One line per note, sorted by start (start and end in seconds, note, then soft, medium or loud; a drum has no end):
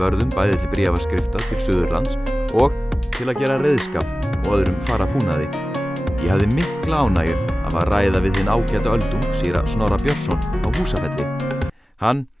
0.00 0.29 C#4 medium
0.00 0.28 C#5 medium
0.09 0.20 A#1 loud
0.20 0.43 A#1 loud
0.20 kick loud
0.31 0.51 C4 medium
0.31 0.50 C5 medium
0.31 closed hi-hat medium
0.42 0.52 A#2 loud
0.53 0.76 D#1 loud
0.53 0.72 C#4 medium
0.53 0.72 C#5 loud
0.53 kick loud
0.53 closed hi-hat medium
0.75 0.85 F#2 medium
0.75 0.94 C4 medium
0.75 0.94 C5 medium
0.75 closed hi-hat medium
0.85 1.17 D#2 loud
0.85 kick medium
0.96 1.48 A#3 medium
0.96 1.47 A#4 medium
0.96 closed hi-hat medium
1.18 2.17 D#1 loud
1.18 kick loud
1.18 closed hi-hat medium
1.40 clap loud
1.40 closed hi-hat medium
1.51 1.70 C4 medium
1.51 1.70 C5 medium
1.72 1.82 A#3 medium
1.72 1.82 A#4 medium
1.72 closed hi-hat medium
1.83 2.02 C4 medium
1.83 2.02 C5 medium
2.05 2.24 C#4 medium
2.05 2.24 C#5 medium
2.05 closed hi-hat medium
2.16 2.34 C#1 loud
2.26 2.46 C4 medium
2.26 2.45 C5 loud
2.26 closed hi-hat medium
2.32 2.48 D#1 loud
2.48 3.32 A#3 medium
2.48 3.31 A#4 medium
2.48 closed hi-hat medium
2.59 2.91 D#1 loud
2.59 kick medium
2.92 3.14 D#1 loud
2.92 kick loud
3.03 closed hi-hat medium
3.14 clap loud
3.14 closed hi-hat medium
3.35 3.55 G#3 medium
3.35 3.54 G#4 medium
3.46 closed hi-hat medium
3.57 3.99 F#3 medium
3.57 3.98 F#4 medium
3.79 clap medium
3.79 closed hi-hat medium
4.01 4.24 A#1 loud
4.01 7.45 C#3 medium
4.01 4.86 C#3 medium
4.01 7.45 A#3 medium
4.01 4.20 D#4 medium
4.01 7.45 F4 medium
4.01 4.19 D#5 loud
4.01 kick loud
4.01 closed hi-hat medium
4.22 4.33 A#2 loud
4.22 4.42 C#4 medium
4.22 4.41 C#5 medium
4.22 closed hi-hat medium
4.33 4.65 A#1 loud
4.33 kick medium
4.44 5.53 A#3 medium
4.44 4.96 C4 medium
4.44 4.95 C5 medium
4.44 closed hi-hat medium
4.66 5.11 A#1 loud
4.66 5.08 F3 medium
4.66 kick medium
4.66 closed hi-hat medium
4.87 5.30 C#3 medium
4.87 clap loud
4.87 closed hi-hat medium
4.99 5.18 C#4 medium
4.99 5.18 C#5 medium
5.09 5.40 C#3 loud
5.09 6.18 F3 medium
5.20 5.30 C4 medium
5.20 5.30 C5 medium
5.20 closed hi-hat medium
5.31 5.73 C#3 medium
5.31 5.50 C#4 medium
5.31 5.50 C#5 medium
5.53 5.72 D#4 medium
5.53 6.62 A#4 medium
5.53 5.72 D#5 medium
5.53 closed hi-hat medium
5.74 6.60 C#3 medium
5.74 5.94 C#4 medium
5.74 5.93 C#5 loud
5.74 closed hi-hat medium
5.96 6.58 C4 medium
5.96 6.58 C5 medium
5.96 closed hi-hat medium
6.07 6.30 A#1 loud
6.07 kick medium
6.18 7.27 A#3 medium
6.29 6.39 C#3 loud
6.40 6.61 A#1 loud
6.40 6.82 F3 medium
6.40 kick loud
6.51 closed hi-hat medium
6.62 7.04 C#3 medium
6.62 6.81 A#3 medium
6.62 6.80 A#4 loud
6.62 clap loud
6.62 closed hi-hat medium
6.83 7.04 A#1 loud
6.83 7.49 F3 medium
6.83 7.24 C#4 medium
6.83 7.24 C#5 medium
6.83 kick medium
6.94 closed hi-hat medium
7.05 7.15 A#1 loud
7.05 7.48 C#3 medium
7.16 7.39 A#1 loud
7.16 kick loud
7.27 7.46 C4 medium
7.27 7.46 C5 medium
7.27 7.49 C#5 medium
7.27 closed hi-hat medium
7.38 7.48 A#2 medium
7.48 7.72 D#1 loud
7.48 8.35 D#3 loud
7.48 10.93 D#3 medium
7.48 11.70 A#3 medium
7.48 7.68 C#4 medium
7.48 10.93 F#4 medium
7.48 7.67 C#5 loud
7.48 kick loud
7.48 closed hi-hat medium
7.70 7.81 F#2 loud
7.70 7.90 C4 medium
7.70 7.89 C5 medium
7.70 closed hi-hat medium
7.81 8.12 D#2 loud
7.81 kick medium
7.92 9.01 A#3 medium
7.92 8.43 A#3 medium
7.92 8.43 A#4 medium
7.92 closed hi-hat medium
8.14 9.13 D#1 loud
8.14 8.56 F#3 medium
8.14 kick loud
8.14 closed hi-hat medium
8.35 8.78 D#3 medium
8.35 clap loud
8.35 closed hi-hat medium
8.46 8.66 C4 medium
8.46 8.65 C5 medium
8.57 9.65 F#3 medium
8.68 8.78 A#3 medium
8.68 8.78 A#4 medium
8.68 closed hi-hat medium
8.79 9.22 D#3 medium
8.79 8.98 C4 medium
8.79 8.98 C5 medium
9.01 9.20 C#4 medium
9.01 9.20 C#5 medium
9.01 10.09 D#5 medium
9.01 closed hi-hat medium
9.12 9.29 C#1 loud
9.22 10.08 D#3 medium
9.22 9.41 C4 medium
9.22 9.41 C5 loud
9.22 closed hi-hat medium
9.28 9.43 D#1 loud
9.44 10.27 A#3 medium
9.44 10.27 A#4 medium
9.44 closed hi-hat medium
9.55 9.86 D#1 loud
9.55 kick medium
9.66 10.75 A#3 medium
9.88 10.09 D#1 loud
9.88 10.30 F#3 medium
9.88 kick loud
9.99 closed hi-hat medium
10.09 10.52 D#3 medium
10.09 clap loud
10.09 closed hi-hat medium
10.31 10.52 D#1 loud
10.31 10.96 F#3 medium
10.31 10.50 G#3 medium
10.31 10.50 G#4 medium
10.31 kick medium
10.42 closed hi-hat medium
10.53 10.63 D#1 loud
10.53 10.96 D#3 medium
10.53 10.94 F#3 medium
10.53 10.94 F#4 medium
10.64 10.95 D#1 loud
10.64 kick loud
10.74 10.96 D#5 medium
10.74 clap medium
10.74 closed hi-hat medium
10.96 11.70 C#3 medium
10.96 11.70 C#3 loud
10.96 11.16 D#4 medium
10.96 11.70 F4 medium
10.96 11.15 D#5 loud
10.96 closed hi-hat medium
11.18 11.37 C#4 medium
11.18 11.37 C#5 medium
11.18 closed hi-hat medium
11.40 11.70 A#3 medium
11.40 11.70 C4 medium
11.40 11.70 C5 medium
11.40 closed hi-hat medium
11.51 cross-stick medium
11.62 11.70 A#1 loud
11.62 11.70 F3 medium
11.62 kick loud
11.62 cross-stick loud
11.62 closed hi-hat medium